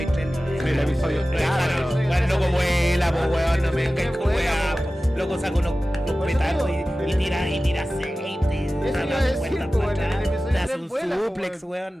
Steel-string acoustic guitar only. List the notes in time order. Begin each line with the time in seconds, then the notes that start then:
Already playing: G2 A#3 E4 G4
0.08 F3
0.34 E4
0.60 C4
1.12 F3
1.38 C4
1.64 C4
1.90 A4
2.16 F3
2.42 E4
2.68 C4
3.20 F3
3.47 C4
3.73 C4
3.99 A4
4.25 G2
4.51 D4
4.77 F3
5.03 A#3
5.29 G2
5.56 D4
5.81 F3
6.08 A4
6.34 G2
6.60 D4
6.86 F3
7.12 A#3
7.38 G2
7.64 D4
7.91 F3
8.17 A4
8.43 G2
8.69 D4
8.95 F3
9.21 A#3
9.47 G2
9.73 D4
9.99 F3
10.25 A4
10.51 G2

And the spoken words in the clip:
y 3. Lo, En el episodio tres, claro, el Claro, el loco vuela, po, Ah, weón, el no me tres con vuela, weá. Loco saca unos, unos petardos y, y el tira, y tira aceite y Eso iba a decir, weón, en el episodio te hace tres un vuela, suplex, weón.